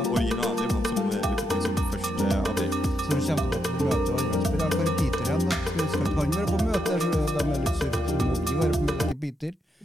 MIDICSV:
0, 0, Header, 1, 5, 480
1, 0, Start_track
1, 0, Tempo, 535714
1, 1586, Time_signature, 4, 2, 24, 8
1, 8169, End_track
2, 0, Start_track
2, 0, Title_t, "Ambient pad"
2, 0, Program_c, 0, 92
2, 0, Note_on_c, 0, 58, 76
2, 0, Note_on_c, 0, 65, 81
2, 0, Note_on_c, 0, 79, 74
2, 0, Note_on_c, 0, 81, 89
2, 1310, Note_off_c, 0, 65, 0
2, 1310, Note_off_c, 0, 81, 0
2, 1311, Note_off_c, 0, 58, 0
2, 1345, Note_on_c, 0, 53, 78
2, 1345, Note_on_c, 0, 62, 73
2, 1345, Note_on_c, 0, 72, 73
2, 1345, Note_on_c, 0, 82, 90
2, 5390, Note_off_c, 0, 53, 0
2, 5390, Note_off_c, 0, 62, 0
2, 5390, Note_off_c, 0, 72, 0
2, 5390, Note_off_c, 0, 82, 0
2, 5426, Note_on_c, 0, 65, 78
2, 5426, Note_on_c, 0, 74, 74
2, 5426, Note_on_c, 0, 77, 73
2, 8169, Note_off_c, 0, 65, 0
2, 8169, Note_off_c, 0, 74, 0
2, 8169, Note_off_c, 0, 77, 0
2, 8169, Note_off_c, 0, 79, 0
2, 8169, End_track
3, 0, Start_track
3, 0, Title_t, "FM electric piano"
3, 0, Program_c, 1, 5
3, 0, Control_c, 1, 64, 127
3, 0, Note_on_c, 1, 55, 82
3, 0, Note_on_c, 1, 58, 78
3, 0, Note_on_c, 1, 65, 77
3, 0, Note_on_c, 1, 67, 96
3, 0, Note_on_c, 1, 69, 92
3, 0, Note_on_c, 1, 71, 73
3, 0, Note_on_c, 1, 72, 92
3, 31, Note_off_c, 1, 55, 0
3, 31, Note_on_c, 1, 55, 86
3, 38, Note_off_c, 1, 58, 0
3, 38, Note_on_c, 1, 58, 80
3, 44, Note_off_c, 1, 65, 0
3, 44, Note_on_c, 1, 65, 76
3, 50, Note_on_c, 1, 70, 94
3, 318, Note_off_c, 1, 55, 0
3, 321, Note_off_c, 1, 58, 0
3, 324, Note_off_c, 1, 65, 0
3, 327, Note_off_c, 1, 70, 0
3, 380, Note_on_c, 1, 55, 82
3, 386, Note_on_c, 1, 58, 75
3, 392, Note_on_c, 1, 65, 77
3, 398, Note_on_c, 1, 70, 94
3, 777, Note_off_c, 1, 55, 0
3, 780, Note_off_c, 1, 58, 0
3, 783, Note_off_c, 1, 65, 0
3, 786, Note_off_c, 1, 70, 0
3, 859, Note_on_c, 1, 55, 88
3, 865, Note_on_c, 1, 58, 77
3, 868, Note_on_c, 1, 77, 72
3, 871, Note_on_c, 1, 65, 78
3, 877, Note_off_c, 1, 69, 0
3, 877, Note_on_c, 1, 69, 97
3, 1090, Note_off_c, 1, 77, 0
3, 1108, Note_on_c, 1, 79, 76
3, 1330, Note_off_c, 1, 79, 0
3, 1333, Note_off_c, 1, 55, 0
3, 1339, Note_on_c, 1, 41, 88
3, 1344, Note_on_c, 1, 55, 76
3, 1346, Note_off_c, 1, 58, 0
3, 1348, Note_on_c, 1, 60, 79
3, 1348, Note_on_c, 1, 82, 74
3, 1349, Note_off_c, 1, 65, 0
3, 1352, Note_off_c, 1, 69, 0
3, 1353, Note_on_c, 1, 62, 83
3, 1357, Note_off_c, 1, 71, 0
3, 1357, Control_c, 1, 64, 0
3, 1357, Note_on_c, 1, 70, 97
3, 1358, Note_off_c, 1, 72, 0
3, 1363, Note_off_c, 1, 67, 0
3, 1517, Control_c, 1, 64, 127
3, 1570, Note_off_c, 1, 82, 0
3, 1822, Note_off_c, 1, 41, 0
3, 1825, Note_off_c, 1, 55, 0
3, 1827, Note_off_c, 1, 60, 0
3, 1829, Note_off_c, 1, 62, 0
3, 1832, Note_off_c, 1, 70, 0
3, 1950, Note_on_c, 1, 41, 83
3, 1955, Note_on_c, 1, 55, 76
3, 1959, Note_on_c, 1, 60, 79
3, 1964, Note_on_c, 1, 62, 78
3, 1968, Note_on_c, 1, 70, 93
3, 2237, Note_off_c, 1, 41, 0
3, 2240, Note_off_c, 1, 55, 0
3, 2242, Note_off_c, 1, 60, 0
3, 2244, Note_off_c, 1, 62, 0
3, 2246, Note_off_c, 1, 70, 0
3, 2298, Note_on_c, 1, 41, 85
3, 2303, Note_on_c, 1, 55, 77
3, 2307, Note_on_c, 1, 60, 75
3, 2312, Note_on_c, 1, 62, 74
3, 2317, Note_on_c, 1, 67, 92
3, 2696, Note_off_c, 1, 41, 0
3, 2698, Note_off_c, 1, 55, 0
3, 2700, Note_off_c, 1, 60, 0
3, 2703, Note_off_c, 1, 62, 0
3, 2705, Note_off_c, 1, 67, 0
3, 2779, Note_on_c, 1, 41, 81
3, 2783, Note_on_c, 1, 55, 75
3, 2788, Note_on_c, 1, 60, 78
3, 2792, Note_on_c, 1, 62, 80
3, 2797, Note_on_c, 1, 72, 93
3, 3263, Note_off_c, 1, 41, 0
3, 3265, Note_off_c, 1, 55, 0
3, 3267, Note_off_c, 1, 60, 0
3, 3269, Note_off_c, 1, 62, 0
3, 3271, Note_off_c, 1, 72, 0
3, 3390, Note_on_c, 1, 41, 87
3, 3395, Note_on_c, 1, 55, 79
3, 3399, Note_on_c, 1, 60, 79
3, 3403, Note_on_c, 1, 62, 81
3, 3408, Note_on_c, 1, 69, 94
3, 3481, Note_off_c, 1, 41, 0
3, 3483, Note_off_c, 1, 55, 0
3, 3485, Note_off_c, 1, 60, 0
3, 3487, Note_off_c, 1, 62, 0
3, 3490, Note_off_c, 1, 69, 0
3, 3498, Note_on_c, 1, 41, 82
3, 3503, Note_on_c, 1, 55, 78
3, 3507, Note_on_c, 1, 60, 79
3, 3512, Note_on_c, 1, 62, 79
3, 3516, Note_on_c, 1, 70, 96
3, 3795, Note_off_c, 1, 41, 0
3, 3797, Note_off_c, 1, 55, 0
3, 3799, Note_off_c, 1, 60, 0
3, 3802, Note_off_c, 1, 62, 0
3, 3804, Note_off_c, 1, 70, 0
3, 3871, Note_on_c, 1, 41, 85
3, 3875, Note_on_c, 1, 55, 79
3, 3880, Note_on_c, 1, 60, 76
3, 3884, Note_on_c, 1, 62, 77
3, 3888, Note_on_c, 1, 70, 94
3, 4158, Note_off_c, 1, 41, 0
3, 4160, Note_off_c, 1, 55, 0
3, 4162, Note_off_c, 1, 60, 0
3, 4164, Note_off_c, 1, 62, 0
3, 4166, Note_off_c, 1, 70, 0
3, 4218, Note_on_c, 1, 41, 85
3, 4222, Note_on_c, 1, 55, 75
3, 4227, Note_on_c, 1, 60, 74
3, 4232, Note_on_c, 1, 62, 74
3, 4236, Note_on_c, 1, 71, 71
3, 4294, Note_on_c, 1, 72, 95
3, 4295, Note_off_c, 1, 71, 0
3, 4616, Note_off_c, 1, 41, 0
3, 4618, Note_off_c, 1, 55, 0
3, 4620, Note_off_c, 1, 60, 0
3, 4623, Note_off_c, 1, 62, 0
3, 4654, Note_off_c, 1, 72, 0
3, 4698, Note_on_c, 1, 41, 86
3, 4703, Note_on_c, 1, 55, 77
3, 4707, Note_on_c, 1, 60, 77
3, 4712, Note_on_c, 1, 62, 77
3, 4716, Note_on_c, 1, 67, 96
3, 5182, Note_off_c, 1, 41, 0
3, 5185, Note_off_c, 1, 55, 0
3, 5187, Note_off_c, 1, 60, 0
3, 5189, Note_off_c, 1, 62, 0
3, 5191, Note_off_c, 1, 67, 0
3, 5311, Note_on_c, 1, 41, 83
3, 5315, Note_on_c, 1, 55, 75
3, 5319, Note_on_c, 1, 60, 76
3, 5324, Note_on_c, 1, 62, 80
3, 5329, Note_on_c, 1, 72, 91
3, 5401, Note_off_c, 1, 41, 0
3, 5403, Note_off_c, 1, 55, 0
3, 5405, Note_off_c, 1, 60, 0
3, 5408, Note_off_c, 1, 62, 0
3, 5410, Note_off_c, 1, 72, 0
3, 5419, Note_on_c, 1, 53, 80
3, 5425, Note_on_c, 1, 62, 78
3, 5431, Note_on_c, 1, 63, 75
3, 5437, Note_on_c, 1, 67, 91
3, 5438, Control_c, 1, 64, 0
3, 5573, Control_c, 1, 64, 127
3, 5715, Note_off_c, 1, 53, 0
3, 5718, Note_off_c, 1, 62, 0
3, 5722, Note_off_c, 1, 63, 0
3, 5724, Note_off_c, 1, 67, 0
3, 5791, Note_on_c, 1, 53, 85
3, 5797, Note_on_c, 1, 62, 77
3, 5803, Note_on_c, 1, 63, 78
3, 5809, Note_on_c, 1, 65, 89
3, 6078, Note_off_c, 1, 53, 0
3, 6081, Note_off_c, 1, 62, 0
3, 6084, Note_off_c, 1, 63, 0
3, 6087, Note_off_c, 1, 65, 0
3, 6139, Note_on_c, 1, 53, 83
3, 6145, Note_on_c, 1, 62, 76
3, 6151, Note_on_c, 1, 63, 74
3, 6157, Note_on_c, 1, 70, 89
3, 6536, Note_off_c, 1, 53, 0
3, 6539, Note_off_c, 1, 62, 0
3, 6542, Note_off_c, 1, 63, 0
3, 6545, Note_off_c, 1, 70, 0
3, 6618, Note_on_c, 1, 53, 83
3, 6625, Note_on_c, 1, 62, 77
3, 6631, Note_on_c, 1, 63, 80
3, 6636, Note_on_c, 1, 64, 73
3, 6694, Note_on_c, 1, 65, 93
3, 6695, Note_off_c, 1, 64, 0
3, 7102, Note_off_c, 1, 53, 0
3, 7105, Note_off_c, 1, 62, 0
3, 7108, Note_off_c, 1, 63, 0
3, 7140, Note_off_c, 1, 65, 0
3, 7231, Note_on_c, 1, 53, 84
3, 7237, Note_on_c, 1, 62, 78
3, 7243, Note_on_c, 1, 63, 81
3, 7249, Note_on_c, 1, 67, 92
3, 7321, Note_off_c, 1, 53, 0
3, 7324, Note_off_c, 1, 62, 0
3, 7327, Note_off_c, 1, 63, 0
3, 7330, Note_off_c, 1, 67, 0
3, 7339, Note_on_c, 1, 53, 85
3, 7345, Note_on_c, 1, 62, 74
3, 7351, Note_on_c, 1, 63, 75
3, 7357, Note_on_c, 1, 67, 90
3, 7635, Note_off_c, 1, 53, 0
3, 7638, Note_off_c, 1, 62, 0
3, 7641, Note_off_c, 1, 63, 0
3, 7644, Note_off_c, 1, 67, 0
3, 7711, Note_on_c, 1, 53, 89
3, 7717, Note_on_c, 1, 62, 76
3, 7723, Note_on_c, 1, 63, 75
3, 7729, Note_on_c, 1, 65, 97
3, 7998, Note_off_c, 1, 53, 0
3, 8001, Note_off_c, 1, 62, 0
3, 8004, Note_off_c, 1, 63, 0
3, 8007, Note_off_c, 1, 65, 0
3, 8059, Note_on_c, 1, 53, 86
3, 8065, Note_on_c, 1, 62, 77
3, 8071, Note_on_c, 1, 63, 77
3, 8077, Note_on_c, 1, 65, 76
3, 8135, Note_off_c, 1, 65, 0
3, 8135, Note_on_c, 1, 67, 90
3, 8169, Note_off_c, 1, 53, 0
3, 8169, Note_off_c, 1, 62, 0
3, 8169, Note_off_c, 1, 63, 0
3, 8169, Note_off_c, 1, 67, 0
3, 8169, End_track
4, 0, Start_track
4, 0, Title_t, "Log drum bass"
4, 0, Program_c, 2, 39
4, 5425, Note_on_c, 2, 39, 108
4, 5772, Note_off_c, 2, 39, 0
4, 5798, Note_on_c, 2, 39, 91
4, 6122, Note_off_c, 2, 39, 0
4, 6626, Note_on_c, 2, 34, 103
4, 6849, Note_off_c, 2, 34, 0
4, 6864, Note_on_c, 2, 38, 105
4, 7088, Note_off_c, 2, 38, 0
4, 7107, Note_on_c, 2, 38, 88
4, 7330, Note_off_c, 2, 38, 0
4, 7346, Note_on_c, 2, 39, 111
4, 7692, Note_off_c, 2, 39, 0
4, 7718, Note_on_c, 2, 38, 94
4, 8042, Note_off_c, 2, 38, 0
4, 8066, Note_on_c, 2, 39, 102
4, 8169, Note_off_c, 2, 39, 0
4, 8169, End_track
5, 0, Start_track
5, 0, Title_t, "Drums"
5, 39, Note_on_c, 9, 82, 53
5, 128, Note_off_c, 9, 82, 0
5, 146, Note_on_c, 9, 36, 89
5, 146, Note_on_c, 9, 82, 68
5, 148, Note_on_c, 9, 77, 72
5, 235, Note_off_c, 9, 36, 0
5, 236, Note_off_c, 9, 82, 0
5, 238, Note_off_c, 9, 77, 0
5, 276, Note_on_c, 9, 82, 49
5, 278, Note_on_c, 9, 67, 65
5, 280, Note_on_c, 9, 37, 94
5, 366, Note_off_c, 9, 82, 0
5, 368, Note_off_c, 9, 67, 0
5, 370, Note_off_c, 9, 37, 0
5, 384, Note_on_c, 9, 37, 99
5, 385, Note_on_c, 9, 82, 102
5, 473, Note_off_c, 9, 37, 0
5, 475, Note_off_c, 9, 82, 0
5, 514, Note_on_c, 9, 82, 52
5, 520, Note_on_c, 9, 67, 76
5, 604, Note_off_c, 9, 82, 0
5, 610, Note_off_c, 9, 67, 0
5, 624, Note_on_c, 9, 82, 73
5, 626, Note_on_c, 9, 36, 102
5, 713, Note_off_c, 9, 82, 0
5, 716, Note_off_c, 9, 36, 0
5, 757, Note_on_c, 9, 82, 51
5, 759, Note_on_c, 9, 67, 69
5, 760, Note_on_c, 9, 37, 99
5, 847, Note_off_c, 9, 82, 0
5, 848, Note_off_c, 9, 67, 0
5, 850, Note_off_c, 9, 37, 0
5, 865, Note_on_c, 9, 82, 75
5, 954, Note_off_c, 9, 82, 0
5, 999, Note_on_c, 9, 82, 51
5, 1089, Note_off_c, 9, 82, 0
5, 1104, Note_on_c, 9, 36, 87
5, 1105, Note_on_c, 9, 67, 72
5, 1105, Note_on_c, 9, 77, 70
5, 1105, Note_on_c, 9, 82, 78
5, 1194, Note_off_c, 9, 36, 0
5, 1195, Note_off_c, 9, 67, 0
5, 1195, Note_off_c, 9, 77, 0
5, 1195, Note_off_c, 9, 82, 0
5, 1236, Note_on_c, 9, 37, 90
5, 1239, Note_on_c, 9, 82, 54
5, 1326, Note_off_c, 9, 37, 0
5, 1329, Note_off_c, 9, 82, 0
5, 1345, Note_on_c, 9, 82, 83
5, 1347, Note_on_c, 9, 37, 91
5, 1348, Note_on_c, 9, 67, 69
5, 1435, Note_off_c, 9, 82, 0
5, 1437, Note_off_c, 9, 37, 0
5, 1438, Note_off_c, 9, 67, 0
5, 1478, Note_on_c, 9, 37, 92
5, 1479, Note_on_c, 9, 82, 47
5, 1568, Note_off_c, 9, 37, 0
5, 1568, Note_off_c, 9, 82, 0
5, 1586, Note_on_c, 9, 36, 107
5, 1586, Note_on_c, 9, 67, 67
5, 1586, Note_on_c, 9, 82, 71
5, 1676, Note_off_c, 9, 36, 0
5, 1676, Note_off_c, 9, 67, 0
5, 1676, Note_off_c, 9, 82, 0
5, 1719, Note_on_c, 9, 82, 48
5, 1809, Note_off_c, 9, 82, 0
5, 1825, Note_on_c, 9, 67, 72
5, 1828, Note_on_c, 9, 82, 92
5, 1915, Note_off_c, 9, 67, 0
5, 1918, Note_off_c, 9, 82, 0
5, 1959, Note_on_c, 9, 82, 52
5, 2048, Note_off_c, 9, 82, 0
5, 2066, Note_on_c, 9, 36, 88
5, 2067, Note_on_c, 9, 82, 71
5, 2068, Note_on_c, 9, 77, 72
5, 2155, Note_off_c, 9, 36, 0
5, 2156, Note_off_c, 9, 82, 0
5, 2158, Note_off_c, 9, 77, 0
5, 2197, Note_on_c, 9, 67, 67
5, 2197, Note_on_c, 9, 82, 53
5, 2200, Note_on_c, 9, 37, 94
5, 2286, Note_off_c, 9, 82, 0
5, 2287, Note_off_c, 9, 67, 0
5, 2290, Note_off_c, 9, 37, 0
5, 2303, Note_on_c, 9, 37, 98
5, 2305, Note_on_c, 9, 82, 102
5, 2393, Note_off_c, 9, 37, 0
5, 2394, Note_off_c, 9, 82, 0
5, 2434, Note_on_c, 9, 82, 51
5, 2440, Note_on_c, 9, 67, 75
5, 2524, Note_off_c, 9, 82, 0
5, 2529, Note_off_c, 9, 67, 0
5, 2544, Note_on_c, 9, 82, 70
5, 2546, Note_on_c, 9, 36, 97
5, 2634, Note_off_c, 9, 82, 0
5, 2635, Note_off_c, 9, 36, 0
5, 2677, Note_on_c, 9, 82, 52
5, 2679, Note_on_c, 9, 67, 71
5, 2767, Note_off_c, 9, 82, 0
5, 2768, Note_off_c, 9, 67, 0
5, 2785, Note_on_c, 9, 82, 74
5, 2790, Note_on_c, 9, 37, 91
5, 2874, Note_off_c, 9, 82, 0
5, 2879, Note_off_c, 9, 37, 0
5, 2919, Note_on_c, 9, 82, 50
5, 3008, Note_off_c, 9, 82, 0
5, 3024, Note_on_c, 9, 36, 91
5, 3025, Note_on_c, 9, 67, 68
5, 3025, Note_on_c, 9, 77, 72
5, 3025, Note_on_c, 9, 82, 81
5, 3114, Note_off_c, 9, 36, 0
5, 3114, Note_off_c, 9, 82, 0
5, 3115, Note_off_c, 9, 67, 0
5, 3115, Note_off_c, 9, 77, 0
5, 3156, Note_on_c, 9, 37, 93
5, 3159, Note_on_c, 9, 82, 51
5, 3246, Note_off_c, 9, 37, 0
5, 3249, Note_off_c, 9, 82, 0
5, 3266, Note_on_c, 9, 82, 82
5, 3268, Note_on_c, 9, 37, 96
5, 3269, Note_on_c, 9, 67, 72
5, 3355, Note_off_c, 9, 82, 0
5, 3357, Note_off_c, 9, 37, 0
5, 3358, Note_off_c, 9, 67, 0
5, 3399, Note_on_c, 9, 82, 48
5, 3488, Note_off_c, 9, 82, 0
5, 3506, Note_on_c, 9, 36, 113
5, 3506, Note_on_c, 9, 67, 70
5, 3506, Note_on_c, 9, 82, 72
5, 3595, Note_off_c, 9, 36, 0
5, 3596, Note_off_c, 9, 67, 0
5, 3596, Note_off_c, 9, 82, 0
5, 3638, Note_on_c, 9, 82, 49
5, 3728, Note_off_c, 9, 82, 0
5, 3745, Note_on_c, 9, 67, 71
5, 3748, Note_on_c, 9, 82, 98
5, 3835, Note_off_c, 9, 67, 0
5, 3838, Note_off_c, 9, 82, 0
5, 3879, Note_on_c, 9, 82, 51
5, 3968, Note_off_c, 9, 82, 0
5, 3986, Note_on_c, 9, 36, 85
5, 3986, Note_on_c, 9, 82, 71
5, 3988, Note_on_c, 9, 77, 73
5, 4075, Note_off_c, 9, 36, 0
5, 4076, Note_off_c, 9, 82, 0
5, 4078, Note_off_c, 9, 77, 0
5, 4117, Note_on_c, 9, 82, 51
5, 4118, Note_on_c, 9, 67, 67
5, 4206, Note_off_c, 9, 82, 0
5, 4207, Note_off_c, 9, 67, 0
5, 4224, Note_on_c, 9, 37, 99
5, 4225, Note_on_c, 9, 82, 98
5, 4314, Note_off_c, 9, 37, 0
5, 4315, Note_off_c, 9, 82, 0
5, 4354, Note_on_c, 9, 82, 51
5, 4360, Note_on_c, 9, 67, 74
5, 4444, Note_off_c, 9, 82, 0
5, 4450, Note_off_c, 9, 67, 0
5, 4464, Note_on_c, 9, 82, 71
5, 4466, Note_on_c, 9, 36, 100
5, 4554, Note_off_c, 9, 82, 0
5, 4555, Note_off_c, 9, 36, 0
5, 4597, Note_on_c, 9, 82, 51
5, 4599, Note_on_c, 9, 67, 70
5, 4600, Note_on_c, 9, 37, 96
5, 4687, Note_off_c, 9, 82, 0
5, 4689, Note_off_c, 9, 67, 0
5, 4690, Note_off_c, 9, 37, 0
5, 4704, Note_on_c, 9, 82, 75
5, 4794, Note_off_c, 9, 82, 0
5, 4838, Note_on_c, 9, 82, 54
5, 4928, Note_off_c, 9, 82, 0
5, 4943, Note_on_c, 9, 39, 98
5, 4944, Note_on_c, 9, 36, 95
5, 4945, Note_on_c, 9, 82, 84
5, 4946, Note_on_c, 9, 67, 71
5, 4946, Note_on_c, 9, 77, 71
5, 5033, Note_off_c, 9, 36, 0
5, 5033, Note_off_c, 9, 39, 0
5, 5035, Note_off_c, 9, 67, 0
5, 5035, Note_off_c, 9, 77, 0
5, 5035, Note_off_c, 9, 82, 0
5, 5076, Note_on_c, 9, 37, 91
5, 5078, Note_on_c, 9, 82, 54
5, 5165, Note_off_c, 9, 37, 0
5, 5168, Note_off_c, 9, 82, 0
5, 5185, Note_on_c, 9, 82, 83
5, 5187, Note_on_c, 9, 37, 90
5, 5189, Note_on_c, 9, 67, 70
5, 5275, Note_off_c, 9, 82, 0
5, 5277, Note_off_c, 9, 37, 0
5, 5279, Note_off_c, 9, 67, 0
5, 5318, Note_on_c, 9, 37, 89
5, 5318, Note_on_c, 9, 82, 49
5, 5408, Note_off_c, 9, 37, 0
5, 5408, Note_off_c, 9, 82, 0
5, 5425, Note_on_c, 9, 82, 73
5, 5426, Note_on_c, 9, 36, 117
5, 5426, Note_on_c, 9, 67, 69
5, 5515, Note_off_c, 9, 36, 0
5, 5515, Note_off_c, 9, 82, 0
5, 5516, Note_off_c, 9, 67, 0
5, 5559, Note_on_c, 9, 82, 48
5, 5649, Note_off_c, 9, 82, 0
5, 5665, Note_on_c, 9, 67, 69
5, 5668, Note_on_c, 9, 82, 96
5, 5755, Note_off_c, 9, 67, 0
5, 5758, Note_off_c, 9, 82, 0
5, 5799, Note_on_c, 9, 82, 53
5, 5888, Note_off_c, 9, 82, 0
5, 5906, Note_on_c, 9, 36, 87
5, 5906, Note_on_c, 9, 82, 70
5, 5908, Note_on_c, 9, 77, 72
5, 5995, Note_off_c, 9, 36, 0
5, 5996, Note_off_c, 9, 82, 0
5, 5997, Note_off_c, 9, 77, 0
5, 6037, Note_on_c, 9, 67, 67
5, 6037, Note_on_c, 9, 82, 49
5, 6041, Note_on_c, 9, 37, 94
5, 6127, Note_off_c, 9, 67, 0
5, 6127, Note_off_c, 9, 82, 0
5, 6131, Note_off_c, 9, 37, 0
5, 6145, Note_on_c, 9, 37, 95
5, 6146, Note_on_c, 9, 82, 107
5, 6234, Note_off_c, 9, 37, 0
5, 6236, Note_off_c, 9, 82, 0
5, 6275, Note_on_c, 9, 82, 53
5, 6279, Note_on_c, 9, 67, 78
5, 6365, Note_off_c, 9, 82, 0
5, 6369, Note_off_c, 9, 67, 0
5, 6385, Note_on_c, 9, 82, 68
5, 6386, Note_on_c, 9, 36, 99
5, 6475, Note_off_c, 9, 82, 0
5, 6476, Note_off_c, 9, 36, 0
5, 6518, Note_on_c, 9, 82, 53
5, 6519, Note_on_c, 9, 67, 73
5, 6607, Note_off_c, 9, 82, 0
5, 6608, Note_off_c, 9, 67, 0
5, 6625, Note_on_c, 9, 82, 76
5, 6630, Note_on_c, 9, 37, 94
5, 6715, Note_off_c, 9, 82, 0
5, 6720, Note_off_c, 9, 37, 0
5, 6759, Note_on_c, 9, 82, 50
5, 6849, Note_off_c, 9, 82, 0
5, 6864, Note_on_c, 9, 36, 90
5, 6864, Note_on_c, 9, 67, 67
5, 6864, Note_on_c, 9, 77, 67
5, 6866, Note_on_c, 9, 82, 80
5, 6954, Note_off_c, 9, 36, 0
5, 6954, Note_off_c, 9, 67, 0
5, 6954, Note_off_c, 9, 77, 0
5, 6955, Note_off_c, 9, 82, 0
5, 6997, Note_on_c, 9, 37, 94
5, 7000, Note_on_c, 9, 82, 53
5, 7087, Note_off_c, 9, 37, 0
5, 7089, Note_off_c, 9, 82, 0
5, 7106, Note_on_c, 9, 82, 82
5, 7108, Note_on_c, 9, 37, 90
5, 7108, Note_on_c, 9, 67, 68
5, 7196, Note_off_c, 9, 82, 0
5, 7198, Note_off_c, 9, 37, 0
5, 7198, Note_off_c, 9, 67, 0
5, 7239, Note_on_c, 9, 82, 47
5, 7329, Note_off_c, 9, 82, 0
5, 7345, Note_on_c, 9, 67, 70
5, 7346, Note_on_c, 9, 36, 109
5, 7347, Note_on_c, 9, 82, 73
5, 7435, Note_off_c, 9, 67, 0
5, 7436, Note_off_c, 9, 36, 0
5, 7437, Note_off_c, 9, 82, 0
5, 7479, Note_on_c, 9, 82, 47
5, 7569, Note_off_c, 9, 82, 0
5, 7586, Note_on_c, 9, 67, 72
5, 7589, Note_on_c, 9, 82, 98
5, 7675, Note_off_c, 9, 67, 0
5, 7679, Note_off_c, 9, 82, 0
5, 7720, Note_on_c, 9, 82, 50
5, 7809, Note_off_c, 9, 82, 0
5, 7826, Note_on_c, 9, 36, 89
5, 7827, Note_on_c, 9, 77, 71
5, 7827, Note_on_c, 9, 82, 75
5, 7915, Note_off_c, 9, 36, 0
5, 7916, Note_off_c, 9, 82, 0
5, 7917, Note_off_c, 9, 77, 0
5, 7957, Note_on_c, 9, 67, 66
5, 7957, Note_on_c, 9, 82, 52
5, 7961, Note_on_c, 9, 37, 95
5, 8046, Note_off_c, 9, 82, 0
5, 8047, Note_off_c, 9, 67, 0
5, 8050, Note_off_c, 9, 37, 0
5, 8064, Note_on_c, 9, 37, 100
5, 8066, Note_on_c, 9, 82, 100
5, 8154, Note_off_c, 9, 37, 0
5, 8155, Note_off_c, 9, 82, 0
5, 8169, End_track
0, 0, End_of_file